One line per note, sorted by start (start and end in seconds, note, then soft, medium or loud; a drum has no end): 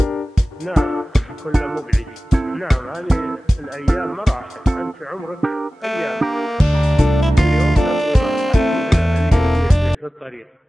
0.00 0.19 D4 medium
0.00 0.19 G4 medium
0.00 0.20 A#4 medium
0.37 kick loud
0.37 closed hi-hat medium
0.60 closed hi-hat medium
0.76 0.97 D4 medium
0.76 1.00 D4 medium
0.76 1.00 F4 medium
0.76 0.97 F4 medium
0.76 0.98 A4 medium
0.76 1.00 A4 medium
0.76 kick medium
0.76 closed hi-hat medium
1.15 kick loud
1.15 cross-stick loud
1.15 closed hi-hat medium
1.38 closed hi-hat soft
1.54 1.77 D4 medium
1.54 1.78 F4 medium
1.54 1.78 A4 loud
1.54 kick medium
1.54 closed hi-hat medium
1.77 closed hi-hat soft
1.93 kick medium
1.93 closed hi-hat medium
2.16 closed hi-hat medium
2.31 2.55 C4 medium
2.31 2.56 E4 medium
2.31 2.55 A4 medium
2.31 kick medium
2.31 closed hi-hat medium
2.56 muted clean electric guitar stroke soft
2.70 kick loud
2.70 cross-stick loud
2.70 closed hi-hat medium
2.95 closed hi-hat soft
3.10 3.34 C4 medium
3.10 3.34 E4 medium
3.10 3.34 A4 medium
3.10 kick medium
3.10 closed hi-hat medium
3.49 kick medium
3.49 closed hi-hat medium
3.72 closed hi-hat medium
3.88 4.11 C4 medium
3.88 4.12 F4 medium
3.88 4.12 A4 medium
3.88 kick medium
3.88 closed hi-hat medium
4.26 kick loud
4.26 cross-stick loud
4.26 closed hi-hat medium
4.50 closed hi-hat soft
4.66 4.89 C4 medium
4.66 4.89 F4 medium
4.66 4.90 A4 medium
4.66 kick medium
4.66 closed hi-hat medium
5.43 5.66 D4 medium
5.43 5.67 G4 medium
5.43 5.67 A#4 medium
5.83 6.23 A3 medium
6.21 6.62 A#3 medium
6.21 6.44 D4 medium
6.21 6.45 G4 medium
6.21 6.45 A#4 medium
6.60 6.94 D2 loud
6.60 7.21 D4 loud
6.60 kick loud
6.60 crash medium
6.83 closed hi-hat medium
6.98 7.33 C2 loud
6.98 7.73 F3 medium
6.98 7.73 A3 medium
6.98 7.19 D4 medium
6.98 7.73 D4 loud
6.98 7.19 F4 medium
6.98 7.20 A4 loud
6.98 kick medium
6.98 closed hi-hat medium
7.22 7.29 E4 medium
7.22 closed hi-hat soft
7.37 7.72 D2 medium
7.37 7.78 F4 medium
7.37 kick loud
7.37 cross-stick loud
7.37 closed hi-hat medium
7.60 closed hi-hat medium
7.76 7.96 F3 medium
7.76 7.96 A3 medium
7.76 7.96 C4 loud
7.76 7.97 D4 medium
7.76 8.16 D4 medium
7.76 7.97 F4 medium
7.76 7.97 A4 medium
7.76 kick medium
7.76 closed hi-hat medium
7.99 8.06 F4 soft
7.99 8.06 A4 soft
7.99 closed hi-hat soft
8.15 8.47 G3 medium
8.15 8.47 A#3 medium
8.15 8.56 C4 loud
8.15 8.47 D4 medium
8.15 kick loud
8.15 closed hi-hat medium
8.38 closed hi-hat medium
8.53 8.86 E3 medium
8.53 8.92 A3 medium
8.53 8.86 A3 medium
8.53 8.75 C4 medium
8.53 8.86 C4 medium
8.53 8.75 E4 medium
8.53 8.75 A4 medium
8.53 kick medium
8.53 closed hi-hat medium
8.92 9.27 E2 medium
8.92 9.29 A3 medium
8.92 kick loud
8.92 cross-stick loud
8.92 closed hi-hat medium
9.16 closed hi-hat soft
9.31 9.66 E1 medium
9.31 9.72 A#3 medium
9.31 9.52 C4 medium
9.31 9.52 E4 medium
9.31 9.53 A4 medium
9.31 kick medium
9.31 closed hi-hat medium
9.55 closed hi-hat soft
9.70 9.95 F1 medium
9.70 9.95 D4 medium
9.70 kick loud
9.70 closed hi-hat loud